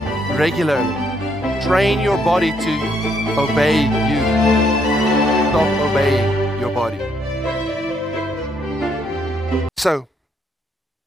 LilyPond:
<<
  \new Staff \with { instrumentName = "Violin section" } { \time 6/8 \key c \major \tempo 4. = 87 b''4 b''8 a''8 g''8 f''8 | e''8 g''4 a''8 b''8 c'''8 | des'''8 d'''8 des'''8 b''8 a''8 g''8 | f''8 a''4 b''8 a''4 |
b''4. r4. | r4 e''16 r4 r16 e''16 r16 | r4 f''16 r4 r16 e''16 r16 | }
  \new Staff \with { instrumentName = "Violin section" } { \time 6/8 \key c \major <g' d''>8 <g' d''>8 <g' d''>8 <g' d''>8 <g' d''>8 <g' d''>8 | <g' c''>8 <g' c''>8 <g' c''>8 <a' e''>8 <a' e''>8 <a' e''>8 | <g' e''>8 <g' e''>8 <g' e''>8 <g' e''>8 <g' e''>8 <g' e''>8 | <f' c''>4. <fis' c''>4. |
<g' d''>2~ <g' d''>8 d''8 | c''8 d''8 e''8 d''8 c''4 | b'8 g'8 a'8 g'4 b'8 | }
  \new Staff \with { instrumentName = "Viola section" } { \time 6/8 \key c \major <b d'>8 <b d'>8 <b d'>8 c'8 b8 d'8 | <c' e'>8 <c' e'>8 <c' e'>8 <c' e'>8 <c' e'>8 <c' e'>8 | <a e'>8 <a e'>8 <a e'>8 <a e'>8 <a e'>8 <a e'>8 | <a d'>4. <a d'>4. |
<g d'>2~ <g d'>8 r8 | r4 <e' c''>16 r4 r16 <e' c''>16 r16 | r4 <d' f'>16 r4 r16 <c' g'>16 r16 | }
  \new Staff \with { instrumentName = "Cello section" } { \clef bass \time 6/8 \key c \major g,4. g,4. | c4. a,4. | a,4. a,4. | d,4. d,4. |
g,2~ g,8 r8 | e'2. | d'4. c'4. | }
  \new Staff \with { instrumentName = "Double bass section" } { \clef bass \time 6/8 \key c \major g,,4. g,,4. | c,4. a,,4. | a,,4. a,,4. | d,4. d,4. |
g,,2~ g,,8 r8 | c,4. g,,4. | d,4. e,4. | }
>>